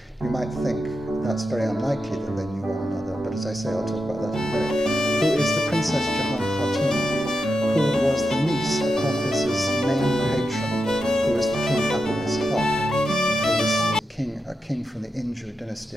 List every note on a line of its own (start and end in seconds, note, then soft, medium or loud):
0.20 1.20 D2 medium
0.55 0.71 A3 soft
0.55 0.71 D4 soft
0.55 0.72 F#4 soft
0.72 1.06 A3 soft
0.72 1.06 D4 soft
0.72 1.07 F#4 soft
1.07 1.23 A3 soft
1.07 1.23 D4 soft
1.07 1.23 F#4 soft
1.23 2.23 A2 medium
1.59 1.74 A3 soft
1.59 1.74 D4 soft
1.59 1.74 E4 soft
1.75 2.09 A3 soft
1.75 2.09 D4 soft
1.75 2.09 E4 soft
2.10 2.26 A3 soft
2.10 2.26 D4 soft
2.10 2.26 E4 soft
2.27 3.27 G2 medium
2.63 2.77 B3 soft
2.63 2.78 D4 soft
2.63 2.78 G4 soft
2.78 3.12 B3 soft
2.78 3.13 D4 soft
2.78 3.13 G4 soft
3.14 3.29 B3 soft
3.14 3.30 D4 soft
3.14 3.30 G4 soft
3.31 4.30 A2 medium
3.66 3.80 A3 soft
3.66 3.80 C#4 soft
3.66 3.81 E4 soft
3.82 4.16 A3 soft
3.82 4.16 C#4 soft
3.82 4.16 E4 soft
4.17 4.33 A3 soft
4.17 4.33 C#4 soft
4.17 4.33 E4 soft
4.33 4.67 D2 medium
4.33 4.72 A4 medium
4.52 4.67 A3 soft
4.52 4.67 D4 soft
4.52 4.67 F#4 soft
4.68 4.97 A3 soft
4.68 4.97 D4 soft
4.68 4.97 F#4 soft
4.68 4.88 C#5 medium
4.85 5.19 A1 medium
4.85 5.23 D5 medium
5.04 5.18 A3 soft
5.04 5.19 D4 soft
5.04 5.19 F#4 soft
5.19 5.33 A3 soft
5.19 5.33 D4 soft
5.19 5.33 F#4 soft
5.19 5.37 E5 medium
5.36 5.71 A2 medium
5.36 5.70 D5 medium
5.55 5.70 A3 soft
5.55 5.70 D4 soft
5.55 5.71 E4 soft
5.72 6.00 A3 soft
5.72 6.00 D4 soft
5.72 6.00 E4 soft
5.72 5.87 A4 medium
5.87 6.22 E2 medium
5.87 6.36 A4 medium
6.07 6.21 A3 soft
6.07 6.22 D4 soft
6.07 6.22 E4 soft
6.23 6.36 A3 soft
6.23 6.36 D4 soft
6.23 6.36 E4 soft
6.40 6.74 G2 medium
6.40 6.77 B4 medium
6.58 6.73 B3 soft
6.58 6.73 D4 soft
6.58 6.73 G4 soft
6.74 7.03 B3 soft
6.74 7.03 D4 soft
6.74 7.03 G4 soft
6.74 6.92 C#5 medium
6.91 7.25 D2 medium
6.91 7.26 D5 medium
7.09 7.24 B3 soft
7.09 7.24 D4 soft
7.09 7.25 G4 soft
7.26 7.39 B3 soft
7.26 7.39 D4 soft
7.26 7.39 G4 soft
7.26 7.45 D5 medium
7.42 7.77 A2 medium
7.42 7.79 C#5 medium
7.61 7.76 A3 soft
7.61 7.76 C#4 soft
7.61 7.77 E4 soft
7.78 8.06 A3 soft
7.78 8.06 C#4 soft
7.78 8.06 E4 soft
7.78 7.95 B4 medium
7.93 8.28 E2 medium
7.93 8.32 C#5 medium
8.13 8.28 A3 soft
8.13 8.28 C#4 soft
8.13 8.29 E4 soft
8.29 8.42 A3 soft
8.29 8.43 C#4 soft
8.29 8.43 E4 soft
8.29 8.45 A4 medium
8.45 8.80 D2 medium
8.45 8.82 A4 medium
8.64 8.79 A3 soft
8.64 8.80 D4 soft
8.64 8.80 F#4 soft
8.80 9.09 A3 soft
8.80 9.09 D4 soft
8.80 9.09 F#4 soft
8.80 8.98 C#5 medium
8.96 9.31 A1 medium
8.96 9.33 D5 medium
9.16 9.30 A3 soft
9.16 9.31 D4 soft
9.16 9.31 F#4 soft
9.32 9.45 A3 soft
9.32 9.45 D4 soft
9.32 9.45 F#4 soft
9.32 9.47 E5 medium
9.48 9.82 G2 medium
9.48 9.84 D5 medium
9.67 9.81 B3 soft
9.67 9.82 D4 soft
9.67 9.82 G4 soft
9.82 10.11 B3 soft
9.82 10.12 D4 soft
9.82 10.12 G4 soft
9.82 9.99 B4 medium
10.00 10.34 D2 medium
10.00 10.48 B4 medium
10.18 10.33 B3 soft
10.18 10.34 D4 soft
10.18 10.34 G4 medium
10.34 10.48 B3 soft
10.34 10.48 D4 soft
10.34 10.48 G4 soft
10.51 10.86 A2 medium
10.51 10.84 A4 medium
10.71 10.85 A3 soft
10.71 10.85 C#4 soft
10.71 10.85 E4 soft
10.86 11.14 A3 soft
10.86 11.15 C#4 soft
10.86 11.15 E4 soft
10.86 11.01 B4 medium
11.02 11.37 E2 medium
11.02 11.35 C#5 medium
11.21 11.36 A3 soft
11.21 11.36 C#4 soft
11.21 11.37 E4 soft
11.37 11.50 A3 soft
11.37 11.51 C#4 soft
11.37 11.51 E4 medium
11.37 11.55 C#5 medium
11.54 11.88 D2 medium
11.54 11.68 D5 medium
11.67 11.79 E5 medium
11.73 11.88 A3 soft
11.73 11.89 D4 soft
11.73 11.89 F#4 soft
11.77 11.91 D5 medium
11.90 12.18 A3 soft
11.90 12.18 D4 soft
11.90 12.18 F#4 medium
11.90 12.07 B4 medium
12.05 12.40 A1 medium
12.05 12.42 A4 medium
12.24 12.39 A3 soft
12.24 12.39 D4 soft
12.24 12.40 F#4 soft
12.40 12.53 A3 soft
12.40 12.54 D4 soft
12.40 12.54 F#4 soft
12.40 12.56 D5 medium
12.56 13.57 D2 medium
12.56 12.89 A4 medium
12.56 12.93 A5 medium
12.76 12.92 A2 soft
12.91 13.08 D3 soft
12.91 13.06 C#5 medium
12.91 13.07 C#6 medium
13.07 13.27 F#3 soft
13.07 13.45 D5 medium
13.07 13.45 D6 medium
13.28 13.43 A2 soft
13.43 13.59 D3 soft
13.43 13.61 E5 medium
13.43 13.60 E6 medium
13.59 13.99 A2 medium
13.59 13.93 D5 medium
13.59 13.96 D6 medium
13.79 13.95 E3 soft
13.94 13.99 D4 soft
13.94 13.99 A4 medium
13.94 13.99 A5 medium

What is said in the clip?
you might think that's very unlikely that they knew one another, but as I say, I'll talk about that in a minute. Who is the Princess Jahan Khatun, who was the niece of Hafiz's main patron, who was the king Abu Ishaq, who was the king, a king from the Inju dynasty.